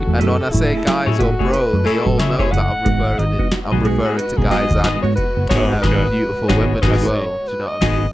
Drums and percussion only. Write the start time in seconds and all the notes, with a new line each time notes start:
0.21 closed hi-hat
0.54 kick, closed hi-hat
0.87 snare, closed hi-hat
1.20 kick, closed hi-hat
1.40 kick
1.54 closed hi-hat
1.87 open hi-hat
2.06 kick
2.19 snare, closed hi-hat
2.39 kick, snare
2.54 closed hi-hat
2.86 kick, closed hi-hat
3.19 closed hi-hat
3.39 kick
3.51 snare, closed hi-hat
3.85 snare, closed hi-hat
4.19 closed hi-hat
4.38 kick
4.51 open hi-hat
4.71 kick
4.84 snare, closed hi-hat
5.04 snare
5.17 kick, closed hi-hat
5.50 kick, snare, crash
5.83 kick, snare
6.49 kick, snare
6.83 kick, snare
7.81 kick, snare, crash